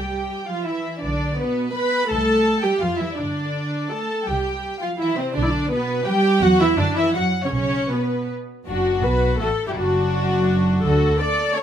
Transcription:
Already playing: C2 G3 G4 G5
0.47 F3 F4 F5
0.64 E3 E4 E5
1.01 B1 D3 D4 D5
1.38 B2 B3 B4
1.75 B3 B4 B5
2.10 C2 A3 A4 A5
2.62 G3 G4 G5
2.79 F2 F3 F4 F5
2.97 E3 E4 E5
3.16 G2 D3 D4 D5
3.90 A3 A4 A5
4.27 C2 G3 G4 G5
4.81 F3 F4 F5
4.99 E3 E4 E5
5.17 C3 C4 C5
5.35 B1 D3 D4 D5
5.43 E4
5.51 D4
5.71 B2 B3 B4
6.06 G3 G4 G5
6.42 E2 F#3 F#4 F#5
6.60 E3 E4 E5
6.78 F#2 D3 D4 D5
6.96 E3 E4 E5
7.15 F#2 F#3 F#4 F#5
7.44 C#3 C#4 C#5
7.52 B1 C#3 C#4 C#5
7.57 C#5
7.90 B2 B3 B4
8.67 F#1 F#2 D4 F#4
9.03 B1 B2 B3 F#4 B4
9.39 A1 A2 A3 F#4 A4
9.65 G2 G3 E4 G4
9.74 F#1 F#2 D4 F#4
10.83 D2 D3 F#4 A4
11.18 A3 D4 A4 D5
11.54 A3 D4 A4 C#5

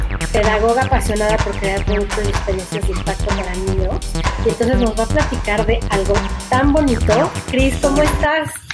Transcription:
Already playing: E1
0.10 G2
0.21 E1 E3, open hi-hat
0.34 E2, closed hi-hat
0.44 G3, kick, clap
0.58 B1
0.69 open hi-hat
0.81 G2, closed hi-hat
0.92 E1 E2, kick
1.05 E2, closed hi-hat
1.16 open hi-hat
1.29 E1 E3, closed hi-hat
1.40 F#2, kick, clap
1.53 E1 G2, closed hi-hat
1.64 E3, open hi-hat
1.77 E1 E2, closed hi-hat
1.87 G3, kick
2.01 closed hi-hat
2.11 E1, clap, open hi-hat
2.24 G2, closed hi-hat
2.35 E2, kick, clap
2.48 B1 E2
2.59 open hi-hat
2.72 E3, closed hi-hat
2.83 E1 F#2, kick
2.96 G2, closed hi-hat
3.07 E3, open hi-hat
3.20 E1 E2, kick, closed hi-hat
3.30 G3, kick, clap
3.43 E1, closed hi-hat
3.54 open hi-hat
3.67 E1 G2, closed hi-hat
3.78 E2, kick
3.91 E2
4.02 E1, open hi-hat
4.15 E3, closed hi-hat
4.25 F#2, kick, clap
4.39 B1 G2
4.49 E3, open hi-hat
4.62 E2, closed hi-hat
4.73 E1 G3, kick
4.86 closed hi-hat
4.97 open hi-hat
5.10 E1 G2, closed hi-hat
5.21 E2, kick, clap
5.34 E1 E2, closed hi-hat
5.45 open hi-hat
5.58 E1 E3, closed hi-hat
5.68 F#2, kick
5.81 G2, closed hi-hat
5.92 E1 E3, clap, open hi-hat
6.05 E2, closed hi-hat
6.16 G3, kick, clap
6.29 B1, closed hi-hat
6.40 open hi-hat
6.53 G2, closed hi-hat
6.64 E1 E2, kick
6.77 E2, closed hi-hat
6.88 E2, open hi-hat
7.01 E2, kick, closed hi-hat
7.11 E3, clap
7.24 F#2, closed hi-hat
7.35 G2, open hi-hat
7.48 E2, closed hi-hat
7.59 E2 E3 D4 G4 E5, kick, crash, shaker
7.72 E2, shaker
7.83 E1 G3 B3 D4 F#4, open hi-hat, shaker
7.96 E3, closed hi-hat, shaker
8.06 F#2, kick, clap, shaker
8.20 B1 G2, shaker

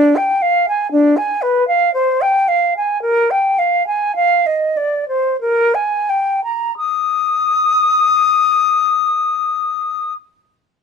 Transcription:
Already playing: D4
0.16 G5
0.42 F5
0.69 G#5
0.92 D4
1.17 G#5
1.42 B4
1.68 F5
1.94 C5
2.21 G5
2.48 F5
2.77 G#5
3.02 A#4
3.31 G5
3.59 F5
3.87 G#5
4.16 F5
4.46 D#5
4.77 D5
5.08 C5
5.41 A#4
5.75 G#5
6.09 G5
6.44 A#5
6.77 D#6

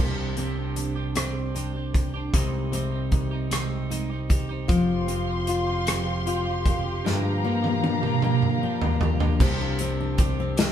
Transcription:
Already playing: C2 C3 D4 G4
0.00 G3 C4 D4 G4
0.36 G3 C4 D4 G4, closed hi-hat
0.56 C4 D4 G4
0.76 D4, closed hi-hat
0.96 C4 D4 G4
1.16 C3 G3 C4 D4 G4, cross-stick, closed hi-hat
1.54 G3 C4 D4 G4, closed hi-hat
1.74 C4 D4 G4
1.94 G4, kick, closed hi-hat
2.14 C4 D4 G4
2.33 C2 C3 G#3 C4 D#4 G4, kick, closed hi-hat
2.72 G#3 C4 D#4 G4, closed hi-hat
2.92 C4 D#4 G4
3.12 D#4, kick, closed hi-hat
3.31 C4 D#4 G4
3.51 C3 G#3 C4 D#4 G4, cross-stick, closed hi-hat
3.90 G#3 C4 D#4 G4, closed hi-hat
4.10 C4 D#4 G4
4.29 G4, kick, closed hi-hat
4.49 C4 D#4 G4
4.69 F1 F3 C4 F4 G4 F5 C6, kick, closed hi-hat
5.08 F3 C4 F4 G4, closed hi-hat
5.27 C4 F4 G4
5.47 F4, closed hi-hat
5.67 C4 F4 G4
5.87 F3 C4 F4 G4, cross-stick, closed hi-hat
6.26 F3 C4 F4 G4, closed hi-hat
6.45 C4 F4 G4
6.66 G4, kick, closed hi-hat
6.84 C4 F4 G4
7.04 G2 D3 F3 A#3 D4 G4 F5 A#5, snare
7.43 F3 A#3 D4 G4
7.62 F3 A#3 D4 G4, high tom
7.84 D4, high tom
8.02 F3 A#3 D4 G4, mid tom
8.21 G2 D3 F3 A#3 D4 G4, mid tom
8.42 mid tom
8.61 F3 A#3 D4 G4
8.81 F3 A#3 D4 G4, floor tom
9.01 G4, floor tom
9.19 F3 A#3 D4 G4, floor tom
9.39 C2 C3 G3 C4 D4 G4, kick, crash
9.61 D4
9.78 C4 D4 G4, closed hi-hat
10.00 D4
10.17 G3 C4 D4 G4, kick, closed hi-hat
10.40 C4
10.57 C3 G3 C4 D4 G4, snare, closed hi-hat

